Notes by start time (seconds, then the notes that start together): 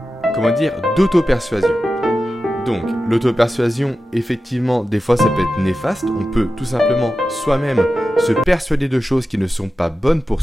Already playing: C2 C3 C5
0.24 E5
0.44 D5
0.84 C5
1.63 A#4
1.84 G4
2.03 A#2 A4
2.44 G4
2.83 A#3
5.19 D2 C5
6.02 A2
6.79 D5
7.19 C5
7.78 A#4
7.96 A4
8.16 A#4
8.36 C3 C5